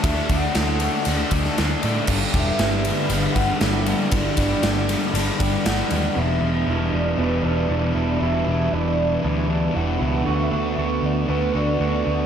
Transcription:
<<
  \new Staff \with { instrumentName = "Soft synth lead" } { \time 4/4 \key e \dorian \tempo 4 = 118 e''8. fis''16 fis''4. r4. | r8 e''4. fis''4 e''4 | d''2. fis''4 | e''4. d''8 b'8 d''4. |
e''4 d''2 fis''4 | e''4. d''8 b'8 d''4. | }
  \new Staff \with { instrumentName = "Clean electric guitar" } { \time 4/4 \key e \dorian <d fis a d' e'>1 | <g, d e g b e'>1~ | <g, d e g b e'>1 | <e, b, e g d' e'>8 <e g d' e'>8 <e g d' e'>4 <e, b, e g d' e'>8 <e g d' e'>8 <e g d' e'>8 <e g d' e'>8 |
<e, b, e g d' e'>8 <e g d' e'>8 <e g d' e'>4 <e, b, e g d' e'>8 <e g d' e'>8 <e g d' e'>8 <e g d' e'>8 | <d a b fis'>8 <a b fis'>8 <d a b fis'>4 <d a b fis'>8 <a b fis'>8 <d a b fis'>8 <a b fis'>8 | }
  \new Staff \with { instrumentName = "Distorted electric guitar" } { \clef bass \time 4/4 \key e \dorian <d a d'>8 <a d'>8 <d a d'>8 <a d'>8 <d a d'>8 <a d'>8 <d a d'>8 <a d'>8 | <g, d g>8 <d g>8 <g, d g>8 <d g>8 <g, d g>8 <d g>8 <g, d g>8 <d g>8 | <g, d g>8 <d g>8 <g, d g>8 <d g>8 <g, d g>8 <d g>8 <g, d g>8 <d g>8 | <e, b, e>8 <b, e>8 <e, b, e>4 <e, b, e>8 <b, e>8 <e, b, e>8 <b, e>8 |
<e, b, e>8 <b, e>8 <e, b, e>4 <e, b, e>8 <b, e>8 <e, b, e>8 <b, e>8 | <d a d'>8 <a d'>8 <d a d'>4 <d a d'>8 <a d'>8 <d a d'>8 <a d'>8 | }
  \new Staff \with { instrumentName = "Overdriven electric guitar" } { \clef bass \time 4/4 \key e \dorian <d a d'>8 <d a d'>8 <d a d'>8 <d a d'>8 <d a d'>8 <d a d'>8 <d a d'>8 <d a d'>8 | <g, d g>8 <g, d g>8 <g, d g>8 <g, d g>8 <g, d g>8 <g, d g>8 <g, d g>8 <g, d g>8 | <g, d g>8 <g, d g>8 <g, d g>8 <g, d g>8 <g, d g>8 <g, d g>8 <g, d g>8 <g, d g>8 | r1 |
r1 | r1 | }
  \new Staff \with { instrumentName = "Picked electric bass" } { \clef bass \time 4/4 \key e \dorian d,8 d,8 d,4 d,8 d,8 d,8 a,8 | g,,8 e,,8 g,,4 g,,8 g,,8 g,,4 | g,,8 g,,8 g,,4 g,,8 g,,8 g,,8 ees,8 | e,,8 e,,8 e,,8 e,,8 e,,8 e,,8 e,,8 e,,8 |
e,,8 e,,8 e,,4 d,4 e,,8 cis,8 | d,8 d,8 d,8 d,8 d,8 d,8 d,8 d,8 | }
  \new DrumStaff \with { instrumentName = "Drums" } \drummode { \time 4/4 <bd cymr>8 <bd cymr>8 <cymr sn>8 cymr8 cymr8 <bd cymr>16 sn16 <cymr sn>8 cymr8 | <cymc bd>8 <bd cymr>8 <cymr sn>8 cymr8 cymr8 <bd cymr>8 <cymr sn>8 cymr8 | <bd cymr>8 <bd cymr>8 <cymr sn>8 <cymr sn>8 cymr8 <bd cymr>8 <cymr sn>8 cymr8 | r4 r4 r4 r4 |
r4 r4 r4 r4 | r4 r4 r4 r4 | }
>>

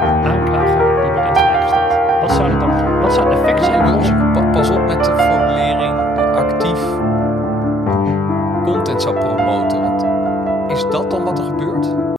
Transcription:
\new Staff \with { instrumentName = "Grand piano" } { \time 5/4 \key g \mixolydian \tempo 4 = 76 << { r4. r16 g''8 r2 r8 f''16 | r4. r16 f''8 r2 r8. | r4. r16 f''8 r2 r8. | } \\ { ees,16 bes,16 f'16 g'16 bes'16 des''16 f''8 f''16 g''16 f''16 g''16 des,16 aes,16 ees'16 f'16 ces''16 des''16 ees''8 | d,16 a,16 d'16 f'16 a'16 c''16 d''8 d''16 f''16 d''16 f''16 d''16 c''16 a'16 f'16 a,16 d'16 a,16 d'16 | g,16 d16 e'16 f'16 a'16 b'16 e''8 e''16 f''16 e''16 f''16 e''16 b'16 a'16 f'16 d16 e'16 d16 e'16 | } >> }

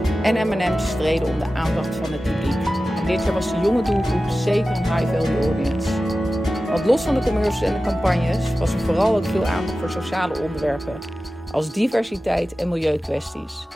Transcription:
<<
  \new Staff \with { instrumentName = "Grand piano" } { \time 4/4 \key e \major \tempo 4 = 150 gis'8 b'8 d''8 e''8 dis''4. r8 | r2 a''8 b''8 gis''8 e''8 | dis''8 e''8 fis''8 g''8 gis''8 b'8 dis''8 fis''8 | e''8 cis''8 r2. |
fis''8 dis''8 e''8 fis''8 gis''8 a''8 fis''8 e''8~ | e''2 r2 | r1 | r1 | }
  \new Staff \with { instrumentName = "Nylon-string guitar" } { \time 4/4 \key e \major << { <gis dis' fis'>4 r8 <gis dis' fis'>4. <gis dis' fis'>8 r8 | <e a cis'>4 r8 <e a cis'>4. <e a cis'>4 | <gis dis' fis'>4. r8 <gis dis' fis'>4. r8 | <e a cis'>8 r8 <e a cis'>4. <e a cis'>4. |
<gis dis' fis'>4 r8 <gis dis' fis'>4. <gis dis' fis'>8 r8 | <e a cis'>4. <e a cis'>4. <e a cis'>8 <e gis dis' fis'>8~ | <e gis dis' fis'>1~ | <e gis dis' fis'>1 | } \\ { e2 b,2 | b,2 fis,2 | e2 b,2 | b,2 fis,2 |
e2 b,2 | b,2 fis,4. r8 | r1 | r1 | } >> }
  \new Staff \with { instrumentName = "Upright bass" } { \clef bass \time 4/4 \key e \major e,4. b,,8 b,,8 b,,4. | b,,4. fis,8 fis,8 fis,4. | e,4. b,,8 b,,8 b,,4. | b,,4. fis,8 fis,8 fis,4. |
e,4. b,,8 b,,8 b,,4. | b,,4. fis,8 fis,8 fis,4 e,8~ | e,1~ | e,1 | }
  \new DrumStaff \with { instrumentName = "Drums" } \drummode { \time 4/4 <hh bd ss>8 hh8 hh8 hh8 <hh bd ss>8 hh8 hh8 hh8 | <hh bd ss>8 hh8 <hh ss>8 <hh bd>8 <hh bd>8 <hh ss>8 hh8 <hh bd>8 | <hh bd ss>8 hh8 hh8 hh8 <hh bd ss>8 hh8 hh8 hh8 | <hh bd ss>8 hh8 <hh ss>8 <hh bd>8 <hh bd>8 <hh ss>8 hh8 <hh bd>8 |
<hh bd ss>8 hh8 hh8 hh8 <hh bd ss>8 hh8 hh8 hh8 | <hh bd ss>8 hh8 <hh ss>8 <hh bd>8 <hh bd>8 <hh ss>8 hh8 <cymc bd>8 | r4 r4 r4 r4 | r4 r4 r4 r4 | }
>>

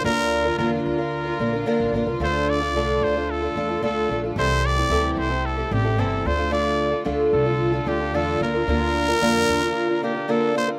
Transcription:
<<
  \new Staff \with { instrumentName = "Trumpet" } { \time 4/4 \key d \minor \tempo 4 = 111 bes'4 bes'8 bes'2 r8 | c''8 d''4 c''8 a'4 a'8. r16 | c''8 d''8.~ d''32 d''32 c''8 a'8 g'8 a'8 c''8 | d''4 r8 a'4 g'8 a'8 bes'8~ |
bes'2~ bes'8 g'8 a'8 c''8 | }
  \new Staff \with { instrumentName = "Twelve-string acoustic guitar" } { \time 4/4 \key d \minor <d bes d' f' bes'>8. <d' f' bes'>16 <d bes d' f' bes'>8. <d' f' bes'>8 <d' f' bes'>16 <bes d' f' bes'>16 <d' f' bes'>16 <d bes d' f' bes'>8 <bes d' f' bes'>16 <d' f' bes'>16 | <d a d' f' a'>8. <d' f' a'>16 <d a d' f' a'>8. <d' f' a'>8 <d' f' a'>16 <a d' f' a'>16 <d' f' a'>16 <d a d' f' a'>8 <a d' f' a'>16 <d' f' a'>16 | <c e g c' e' a'>8. <g c' e' a'>16 <c e g c' e' a'>8. <g c' e' a'>8 <g c' e' a'>16 <g c' e' a'>16 <g c' e' a'>16 <c e g c' e' a'>8 <a d' f' a'>16 <d' f' a'>16 | <d a d' f' a'>8. <d' f' a'>16 <d a d' f' a'>8. <d' f' a'>8 <d' f' a'>16 <a d' f' a'>16 <d' f' a'>16 <d a d' f' a'>8 <bes d' f' bes'>16 <d' f' bes'>16 |
<d bes d' f' bes'>8. <d' f' bes'>16 <d bes d' f' bes'>8. <d' f' bes'>8 <d' f' bes'>16 <bes d' f' bes'>16 <d' f' bes'>16 <d bes d' f' bes'>8 <bes d' f' bes'>16 <d' f' bes'>16 | }
  \new Staff \with { instrumentName = "String section" } { \time 4/4 \key d \minor << { <d f'>1~ | <d f'>1 | <c g'>2.~ <c g'>8 <d f'>8~ | <d f'>1~ |
<d f'>1 | } \\ { bes1 | a1~ | a2.~ a8 a8~ | a2.~ a8 bes8~ |
bes1 | } >> }
  \new Staff \with { instrumentName = "Upright bass" } { \clef bass \time 4/4 \key d \minor d,4 e,8 d,4 bes,,8 r16 a,,16 bes,,16 c,16 | d,4 c,8 d,4 e,8 d,8 bes,,8 | c,4 d,8 c,4 a,,8 g,,8 d,8~ | d,4 d,8 c,4 d,8 e,8 d,8 |
d,4 f,8 e,8 r2 | }
>>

